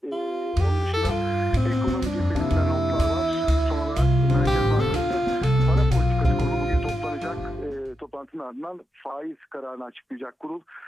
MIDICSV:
0, 0, Header, 1, 6, 480
1, 0, Start_track
1, 0, Key_signature, -1, "major"
1, 0, Tempo, 485437
1, 554, Time_signature, 4, 2, 24, 8
1, 9697, End_track
2, 0, Start_track
2, 0, Title_t, "Tenor saxophone"
2, 0, Program_c, 0, 66
2, 116, Note_on_c, 0, 65, 78
2, 597, Note_on_c, 0, 67, 96
2, 611, Note_off_c, 0, 65, 0
2, 903, Note_off_c, 0, 67, 0
2, 919, Note_on_c, 0, 69, 91
2, 1082, Note_on_c, 0, 65, 83
2, 1096, Note_off_c, 0, 69, 0
2, 1554, Note_on_c, 0, 60, 73
2, 1569, Note_off_c, 0, 65, 0
2, 2015, Note_off_c, 0, 60, 0
2, 2033, Note_on_c, 0, 62, 68
2, 2371, Note_on_c, 0, 64, 91
2, 2386, Note_off_c, 0, 62, 0
2, 3888, Note_off_c, 0, 64, 0
2, 3888, Note_on_c, 0, 64, 60
2, 3920, Note_on_c, 0, 65, 77
2, 3934, Note_off_c, 0, 64, 0
2, 4399, Note_off_c, 0, 65, 0
2, 4421, Note_on_c, 0, 67, 103
2, 4747, Note_on_c, 0, 69, 91
2, 4762, Note_off_c, 0, 67, 0
2, 4898, Note_on_c, 0, 65, 90
2, 4913, Note_off_c, 0, 69, 0
2, 5372, Note_on_c, 0, 69, 75
2, 5386, Note_off_c, 0, 65, 0
2, 5845, Note_on_c, 0, 65, 68
2, 5860, Note_off_c, 0, 69, 0
2, 6170, Note_off_c, 0, 65, 0
2, 6178, Note_on_c, 0, 65, 81
2, 8051, Note_off_c, 0, 65, 0
2, 9697, End_track
3, 0, Start_track
3, 0, Title_t, "Grand piano"
3, 0, Program_c, 1, 0
3, 2324, Note_on_c, 1, 53, 51
3, 2324, Note_on_c, 1, 58, 48
3, 2326, Note_on_c, 1, 48, 58
3, 2331, Note_on_c, 1, 62, 62
3, 2926, Note_off_c, 1, 53, 0
3, 2926, Note_off_c, 1, 58, 0
3, 2927, Note_off_c, 1, 48, 0
3, 2930, Note_off_c, 1, 62, 0
3, 4247, Note_on_c, 1, 50, 67
3, 4248, Note_on_c, 1, 55, 59
3, 4252, Note_on_c, 1, 60, 64
3, 4257, Note_on_c, 1, 65, 73
3, 4849, Note_off_c, 1, 50, 0
3, 4849, Note_off_c, 1, 55, 0
3, 4851, Note_off_c, 1, 60, 0
3, 4854, Note_off_c, 1, 65, 0
3, 6170, Note_on_c, 1, 50, 59
3, 6174, Note_on_c, 1, 55, 49
3, 6175, Note_on_c, 1, 60, 49
3, 6179, Note_on_c, 1, 65, 59
3, 6770, Note_off_c, 1, 50, 0
3, 6772, Note_off_c, 1, 55, 0
3, 6773, Note_off_c, 1, 60, 0
3, 6775, Note_off_c, 1, 65, 0
3, 7132, Note_on_c, 1, 57, 56
3, 7135, Note_on_c, 1, 53, 67
3, 7138, Note_on_c, 1, 62, 60
3, 7144, Note_on_c, 1, 67, 72
3, 7730, Note_off_c, 1, 57, 0
3, 7732, Note_off_c, 1, 53, 0
3, 7733, Note_off_c, 1, 62, 0
3, 7736, Note_off_c, 1, 67, 0
3, 9697, End_track
4, 0, Start_track
4, 0, Title_t, "Upright bass"
4, 0, Program_c, 2, 32
4, 556, Note_on_c, 2, 41, 79
4, 1021, Note_off_c, 2, 41, 0
4, 1033, Note_on_c, 2, 43, 85
4, 1500, Note_off_c, 2, 43, 0
4, 1514, Note_on_c, 2, 45, 77
4, 1820, Note_off_c, 2, 45, 0
4, 1997, Note_on_c, 2, 43, 79
4, 2168, Note_off_c, 2, 43, 0
4, 2168, Note_on_c, 2, 41, 55
4, 2309, Note_off_c, 2, 41, 0
4, 2315, Note_on_c, 2, 40, 58
4, 2464, Note_off_c, 2, 40, 0
4, 2480, Note_on_c, 2, 41, 70
4, 2944, Note_off_c, 2, 41, 0
4, 2953, Note_on_c, 2, 40, 84
4, 3421, Note_off_c, 2, 40, 0
4, 3435, Note_on_c, 2, 38, 80
4, 3902, Note_off_c, 2, 38, 0
4, 3920, Note_on_c, 2, 36, 81
4, 4385, Note_off_c, 2, 36, 0
4, 4397, Note_on_c, 2, 34, 68
4, 4554, Note_off_c, 2, 34, 0
4, 4554, Note_on_c, 2, 33, 52
4, 4700, Note_off_c, 2, 33, 0
4, 4706, Note_on_c, 2, 29, 54
4, 4859, Note_off_c, 2, 29, 0
4, 4865, Note_on_c, 2, 38, 72
4, 5177, Note_off_c, 2, 38, 0
4, 5354, Note_on_c, 2, 36, 84
4, 5822, Note_off_c, 2, 36, 0
4, 5838, Note_on_c, 2, 35, 82
4, 6304, Note_off_c, 2, 35, 0
4, 6313, Note_on_c, 2, 34, 72
4, 6782, Note_off_c, 2, 34, 0
4, 6796, Note_on_c, 2, 32, 79
4, 7263, Note_off_c, 2, 32, 0
4, 7285, Note_on_c, 2, 31, 76
4, 7747, Note_off_c, 2, 31, 0
4, 7762, Note_on_c, 2, 33, 83
4, 8225, Note_off_c, 2, 33, 0
4, 9697, End_track
5, 0, Start_track
5, 0, Title_t, "Muted upright bass strokes"
5, 1846, Note_on_c, 9, 29, 37
5, 1945, Note_off_c, 9, 29, 0
5, 5201, Note_on_c, 9, 29, 31
5, 5300, Note_off_c, 9, 29, 0
5, 9697, End_track
6, 0, Start_track
6, 0, Title_t, "Drums"
6, 559, Note_on_c, 9, 51, 54
6, 658, Note_off_c, 9, 51, 0
6, 1037, Note_on_c, 9, 44, 50
6, 1037, Note_on_c, 9, 51, 54
6, 1136, Note_off_c, 9, 44, 0
6, 1136, Note_off_c, 9, 51, 0
6, 1523, Note_on_c, 9, 51, 58
6, 1622, Note_off_c, 9, 51, 0
6, 1685, Note_on_c, 9, 38, 25
6, 1784, Note_off_c, 9, 38, 0
6, 1846, Note_on_c, 9, 38, 36
6, 1945, Note_off_c, 9, 38, 0
6, 2000, Note_on_c, 9, 44, 55
6, 2000, Note_on_c, 9, 51, 59
6, 2099, Note_off_c, 9, 44, 0
6, 2099, Note_off_c, 9, 51, 0
6, 2332, Note_on_c, 9, 51, 44
6, 2431, Note_off_c, 9, 51, 0
6, 2476, Note_on_c, 9, 51, 45
6, 2575, Note_off_c, 9, 51, 0
6, 2962, Note_on_c, 9, 44, 50
6, 2962, Note_on_c, 9, 51, 65
6, 3061, Note_off_c, 9, 44, 0
6, 3061, Note_off_c, 9, 51, 0
6, 3290, Note_on_c, 9, 51, 37
6, 3388, Note_off_c, 9, 51, 0
6, 3442, Note_on_c, 9, 51, 68
6, 3541, Note_off_c, 9, 51, 0
6, 3919, Note_on_c, 9, 44, 53
6, 3919, Note_on_c, 9, 51, 56
6, 4017, Note_off_c, 9, 44, 0
6, 4017, Note_off_c, 9, 51, 0
6, 4247, Note_on_c, 9, 51, 42
6, 4346, Note_off_c, 9, 51, 0
6, 4402, Note_on_c, 9, 51, 49
6, 4501, Note_off_c, 9, 51, 0
6, 4731, Note_on_c, 9, 38, 32
6, 4830, Note_off_c, 9, 38, 0
6, 4882, Note_on_c, 9, 44, 46
6, 4882, Note_on_c, 9, 51, 61
6, 4981, Note_off_c, 9, 44, 0
6, 4981, Note_off_c, 9, 51, 0
6, 5046, Note_on_c, 9, 38, 26
6, 5145, Note_off_c, 9, 38, 0
6, 5208, Note_on_c, 9, 38, 38
6, 5307, Note_off_c, 9, 38, 0
6, 5372, Note_on_c, 9, 51, 55
6, 5470, Note_off_c, 9, 51, 0
6, 5531, Note_on_c, 9, 38, 26
6, 5630, Note_off_c, 9, 38, 0
6, 5691, Note_on_c, 9, 38, 36
6, 5790, Note_off_c, 9, 38, 0
6, 5848, Note_on_c, 9, 44, 57
6, 5848, Note_on_c, 9, 51, 62
6, 5947, Note_off_c, 9, 44, 0
6, 5947, Note_off_c, 9, 51, 0
6, 6173, Note_on_c, 9, 36, 41
6, 6272, Note_off_c, 9, 36, 0
6, 6322, Note_on_c, 9, 51, 45
6, 6421, Note_off_c, 9, 51, 0
6, 6653, Note_on_c, 9, 36, 50
6, 6752, Note_off_c, 9, 36, 0
6, 6808, Note_on_c, 9, 44, 54
6, 6808, Note_on_c, 9, 51, 59
6, 6907, Note_off_c, 9, 44, 0
6, 6907, Note_off_c, 9, 51, 0
6, 7133, Note_on_c, 9, 51, 59
6, 7232, Note_off_c, 9, 51, 0
6, 7613, Note_on_c, 9, 38, 38
6, 7712, Note_off_c, 9, 38, 0
6, 7764, Note_on_c, 9, 44, 48
6, 7764, Note_on_c, 9, 51, 54
6, 7863, Note_off_c, 9, 44, 0
6, 7863, Note_off_c, 9, 51, 0
6, 8087, Note_on_c, 9, 51, 41
6, 8186, Note_off_c, 9, 51, 0
6, 9697, End_track
0, 0, End_of_file